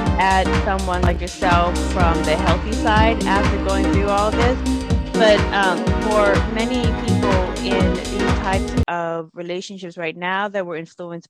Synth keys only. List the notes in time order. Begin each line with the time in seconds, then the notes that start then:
0.06 G3 C4 D4 D#4 C5
0.45 G3 C4 D4 D#4 A#4
1.42 G3 C4 D4 D#4 C5
1.51 G3 C4 D4 D#4 A4
1.66 G3 C4 D4 D#4 A#4
2.00 G3 C4 D4 D#4 A#4
2.38 G3 C4 D4 D#4 C5
2.96 G3 C4 D4 D#4 C5
3.35 G3 C4 D4 D#4 C5
3.45 G3 C4 D4 D#4 D5
3.84 G3 C4 D4 D#4 A#4
3.93 G3 C4 D4 D#4 C5
4.32 G3 C4 D4 D#4 A#4
5.14 G#3 B3 D#4 F#4 A#4
5.38 G#3 B3 D#4 F#4 A#4
5.62 G#3 B3 D#4 F#4 C#5
5.87 G#3 B3 D#4 F#4 A#4
6.26 G#3 B3 D#4 F#4 B4
6.83 G#3 B3 D#4 F#4 B4
7.22 G#3 B3 D#4 F#4 B4
7.32 G#3 D#4 F#4 C#5
7.71 G#3 B3 D#4 F#4 A#4
7.80 G#3 B3 D#4 F#4 B4
8.19 G#3 B3 D#4 F#4 A#4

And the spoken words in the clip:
at someone like yourself from the healthy side after going through all this. But um, for many people in these types of relationships right now that were influenced